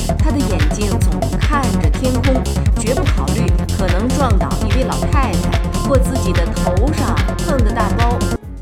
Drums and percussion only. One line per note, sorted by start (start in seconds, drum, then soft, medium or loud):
0.09 closed hi-hat medium
0.09 high bongo medium
0.19 kick loud
0.19 closed hi-hat medium
0.30 closed hi-hat medium
0.40 open hi-hat loud
0.50 closed hi-hat medium
0.61 kick loud
0.61 clap loud
0.61 closed hi-hat medium
0.71 closed hi-hat medium
0.71 high bongo soft
0.81 open hi-hat loud
0.91 closed hi-hat medium
1.02 kick loud
1.02 closed hi-hat medium
1.12 closed hi-hat medium
1.22 open hi-hat loud
1.22 high bongo medium
1.33 closed hi-hat medium
1.43 kick loud
1.43 clap loud
1.43 closed hi-hat medium
1.53 closed hi-hat medium
1.63 open hi-hat loud
1.74 closed hi-hat medium
1.84 kick loud
1.84 closed hi-hat medium
1.84 high bongo soft
1.94 clap soft
1.94 closed hi-hat medium
2.04 open hi-hat loud
2.15 closed hi-hat medium
2.25 kick loud
2.25 clap loud
2.25 closed hi-hat medium
2.35 closed hi-hat medium
2.35 high bongo medium
2.46 open hi-hat loud
2.56 closed hi-hat medium
2.66 kick loud
2.66 closed hi-hat medium
2.76 closed hi-hat medium
2.87 open hi-hat loud
2.97 closed hi-hat medium
2.97 high bongo soft
3.07 kick loud
3.07 clap loud
3.07 closed hi-hat medium
3.17 closed hi-hat medium
3.28 open hi-hat loud
3.38 closed hi-hat medium
3.48 kick loud
3.48 closed hi-hat medium
3.59 closed hi-hat medium
3.69 open hi-hat loud
3.79 closed hi-hat medium
3.89 kick loud
3.89 clap loud
3.89 closed hi-hat medium
3.89 high bongo soft
4.00 closed hi-hat medium
4.10 open hi-hat loud
4.20 closed hi-hat medium
4.30 kick loud
4.30 closed hi-hat medium
4.41 closed hi-hat medium
4.41 high bongo medium
4.51 open hi-hat loud
4.61 closed hi-hat medium
4.72 kick loud
4.72 clap loud
4.72 closed hi-hat medium
4.82 closed hi-hat medium
4.92 open hi-hat loud
5.02 closed hi-hat medium
5.02 high bongo soft
5.13 kick loud
5.13 closed hi-hat medium
5.23 clap soft
5.23 closed hi-hat medium
5.33 open hi-hat loud
5.44 closed hi-hat medium
5.54 kick loud
5.54 clap loud
5.54 closed hi-hat medium
5.54 high bongo medium
5.64 closed hi-hat medium
5.74 open hi-hat loud
5.85 closed hi-hat medium
5.95 kick loud
5.95 closed hi-hat medium
6.05 closed hi-hat medium
6.15 open hi-hat loud
6.15 high bongo soft
6.26 closed hi-hat medium
6.36 kick loud
6.36 clap loud
6.36 closed hi-hat medium
6.46 closed hi-hat medium
6.56 open hi-hat loud
6.67 closed hi-hat medium
6.67 high bongo medium
6.77 kick loud
6.77 closed hi-hat medium
6.87 closed hi-hat medium
6.98 open hi-hat loud
7.08 closed hi-hat medium
7.18 kick loud
7.18 clap loud
7.18 closed hi-hat medium
7.28 closed hi-hat medium
7.28 high bongo soft
7.39 open hi-hat medium
7.49 closed hi-hat medium
7.59 kick loud
7.59 closed hi-hat medium
7.69 closed hi-hat medium
7.80 open hi-hat loud
7.80 high bongo medium
7.90 closed hi-hat medium
8.00 kick loud
8.00 clap loud
8.00 closed hi-hat medium
8.11 closed hi-hat medium
8.21 open hi-hat loud
8.31 closed hi-hat medium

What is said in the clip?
他的眼睛总看着天空，绝不考虑可能撞倒一位老太太或自己的头上碰个大包。